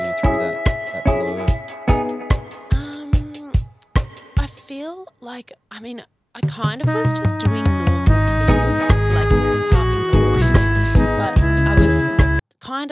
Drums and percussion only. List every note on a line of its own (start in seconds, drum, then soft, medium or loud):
0.04 closed hi-hat medium
0.24 kick medium
0.24 closed hi-hat medium
0.66 kick medium
0.66 cross-stick loud
0.66 closed hi-hat medium
0.87 closed hi-hat soft
1.07 kick medium
1.07 closed hi-hat medium
1.27 closed hi-hat soft
1.48 kick medium
1.48 closed hi-hat medium
1.68 closed hi-hat soft
1.88 kick medium
1.88 closed hi-hat medium
2.09 closed hi-hat soft
2.30 kick loud
2.30 cross-stick loud
2.30 closed hi-hat medium
2.51 closed hi-hat soft
2.71 kick medium
2.71 closed hi-hat medium
2.93 closed hi-hat soft
3.13 kick loud
3.13 closed hi-hat medium
3.34 closed hi-hat medium
3.54 kick medium
3.54 closed hi-hat medium
3.95 kick medium
3.95 cross-stick loud
3.95 closed hi-hat medium
4.17 closed hi-hat soft
4.37 kick medium
4.37 closed hi-hat medium
4.57 closed hi-hat soft
6.43 high tom medium
6.64 high tom medium
6.83 mid tom medium
7.05 mid tom medium
7.25 mid tom medium
7.45 mid tom medium
7.66 floor tom medium
7.87 floor tom medium
8.07 kick medium
8.07 closed hi-hat medium
8.28 closed hi-hat medium
8.48 kick medium
8.48 closed hi-hat medium
8.68 closed hi-hat soft
8.90 kick loud
8.90 cross-stick loud
8.90 closed hi-hat medium
9.10 closed hi-hat soft
9.30 kick medium
9.30 closed hi-hat medium
9.52 closed hi-hat soft
9.72 kick loud
9.72 closed hi-hat loud
9.93 closed hi-hat medium
10.13 kick medium
10.13 closed hi-hat medium
10.35 closed hi-hat soft
10.54 kick loud
10.54 cross-stick loud
10.54 closed hi-hat medium
10.75 closed hi-hat medium
10.95 kick medium
10.95 closed hi-hat medium
11.36 kick medium
11.36 closed hi-hat medium
11.57 closed hi-hat medium
11.77 kick loud
11.77 open hi-hat medium
12.19 kick loud
12.19 cross-stick loud
12.19 closed hi-hat medium